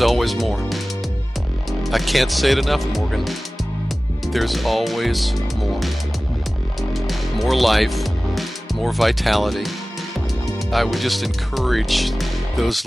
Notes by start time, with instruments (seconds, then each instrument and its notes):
Already playing: wobble bass C2, string section G3 F4 A#4, tine electric piano A#3 D4 F4 G4
0.08 closed hi-hat
0.27 slap bass G2
0.40 kick, closed hi-hat
0.58 tine electric piano A#3 D4 F4 G4
0.72 snare, closed hi-hat
0.81 closed hi-hat
0.90 closed hi-hat
1.04 kick, closed hi-hat
1.36 wobble bass F1, string section F3 G#3 D#4 G4, kick, closed hi-hat
1.67 tine electric piano G#3 C4 D#4 G4, closed hi-hat
1.86 closed hi-hat
1.99 snare, closed hi-hat
2.31 wobble bass C2, closed hi-hat
2.49 tine electric piano G#3 C4 D#4 G4, kick
2.63 closed hi-hat
2.81 closed hi-hat
2.95 wobble bass F2, kick, closed hi-hat
3.13 tine electric piano G#3 C4 D#4 G4
3.27 snare, closed hi-hat
3.36 closed hi-hat
3.45 closed hi-hat
3.59 slap bass G#1, closed hi-hat
3.91 string section G#3 A#3 D4, kick, closed hi-hat
4.09 slap bass D2
4.23 slap bass D2, tine electric piano G#3 C4 D4 F4, closed hi-hat
4.40 wobble bass A#1, snare, closed hi-hat
4.55 snare, closed hi-hat
4.87 snare, closed hi-hat
5.04 wobble bass G#1, tine electric piano G#3 C4 D4 F4, kick
5.18 closed hi-hat
5.36 closed hi-hat
5.50 wobble bass A#1, kick, closed hi-hat
5.69 tine electric piano G#3 C4 D4 F4
5.82 wobble bass D2, snare, closed hi-hat
5.91 closed hi-hat
6.00 closed hi-hat
6.14 kick, closed hi-hat
6.46 wobble bass F1, string section F3 G#3 D#4 G4, kick, closed hi-hat
6.78 tine electric piano G#3 C4 D#4 G4, closed hi-hat
6.96 closed hi-hat
7.09 snare, closed hi-hat
7.41 wobble bass C2, closed hi-hat
7.51 closed hi-hat
7.60 tine electric piano G#3 C4 D#4 G4, kick, closed hi-hat
7.67 closed hi-hat
7.74 closed hi-hat
7.92 closed hi-hat
8.06 wobble bass F2, kick, closed hi-hat
8.24 tine electric piano G#3 C4 D#4 G4
8.37 snare, closed hi-hat
8.47 closed hi-hat
8.56 closed hi-hat
8.70 slap bass G#1, closed hi-hat
9.01 string section G3 F4 A#4, kick, closed hi-hat
9.20 slap bass A#1
9.33 slap bass C2, tine electric piano A#3 D4 F4 G4, closed hi-hat
9.52 snare, closed hi-hat
9.65 snare, closed hi-hat
9.97 snare, closed hi-hat
10.16 wobble bass C2, tine electric piano A#3 D4 F4 G4, kick
10.29 closed hi-hat
10.48 slap bass G2, closed hi-hat
10.61 kick, closed hi-hat
10.79 tine electric piano A#3 D4 F4 G4
10.93 snare, closed hi-hat
11.02 closed hi-hat
11.11 closed hi-hat
11.18 closed hi-hat
11.25 kick, closed hi-hat
11.34 closed hi-hat
11.57 wobble bass F1, string section F3 G#3 D#4 G4, kick, closed hi-hat
11.89 tine electric piano G#3 C4 D#4 G4, closed hi-hat
12.07 closed hi-hat
12.21 snare, closed hi-hat
12.53 wobble bass C2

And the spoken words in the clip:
always more. I can't say it enough, Morgan. There's always more. Hmm. More life, more vitality. I would just encourage those